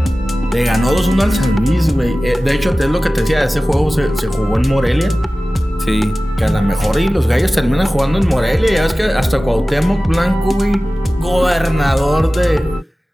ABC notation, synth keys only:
X:1
M:4/4
L:1/8
Q:"Swing 16ths" 1/4=131
K:Gmix
V:1 name="Synth keys"
[G,CEB]4- [G,CEB] [G,CEB]2 [G,CEc] | [F,B,DG]6- [F,B,DG] [F,B,DA] | [F,CEG]6- [F,CEG] [F,CEA] | [F,CEA]6- [F,CEA] [F,CEc] |
[G,CEB]4- [G,CEB] [G,CEB]2 [G,CEc] | [F,B,DG]6- [F,B,DG] [F,B,DA] | [F,CEG]6- [F,CEG] [F,CEA] |]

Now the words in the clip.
Le ganó 2-1 al San Luis, güey. Eh, de hecho, es lo que te decía, ese juego se, se jugó en Morelia. Sí. Que a lo mejor y los gallos terminan jugando en Morelia. Ya ves que hasta Cuauhtémoc Blanco, güey, gobernador de,